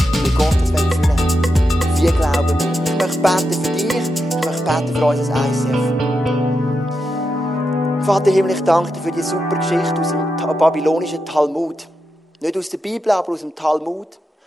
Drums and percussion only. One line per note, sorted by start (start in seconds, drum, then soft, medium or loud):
0.13 snare medium
0.13 shaker medium
0.25 snare medium
0.25 high agogo medium
0.25 shaker loud
0.39 snare medium
0.39 shaker soft
0.51 kick loud
0.51 shaker medium
0.66 shaker soft
0.77 high agogo medium
0.77 shaker medium
0.91 cross-stick loud
0.91 shaker soft
1.03 kick medium
1.03 low woodblock medium
1.03 shaker medium
1.18 high agogo medium
1.18 shaker soft
1.29 shaker medium
1.44 cross-stick medium
1.44 shaker medium
1.55 kick loud
1.55 shaker medium
1.70 high agogo medium
1.70 shaker medium
1.81 cross-stick medium
1.81 shaker medium
1.96 shaker medium
2.08 kick medium
2.08 high agogo medium
2.08 shaker medium
2.22 shaker medium
2.34 cross-stick medium
2.34 high agogo medium
2.34 shaker medium
2.48 shaker soft
2.60 shaker medium
2.74 shaker soft
2.86 shaker medium
3.00 cross-stick loud
3.00 shaker medium
3.12 shaker medium
3.27 shaker soft
3.38 shaker medium
3.52 shaker medium
3.64 shaker medium
3.79 shaker medium
3.90 cross-stick medium
3.90 shaker loud
4.05 shaker medium
4.16 shaker medium
4.31 shaker medium
4.43 cross-stick medium
4.43 shaker medium
4.57 shaker soft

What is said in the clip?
weil Gott das füllen will. Wie glauben wir? Ich möchte beten für dich, ich möchte beten für uns als ICF. Vater Himmel, ich danke dir für die super Geschichte aus dem babylonischen Talmud. Nicht aus der Bibel, aber aus dem Talmud.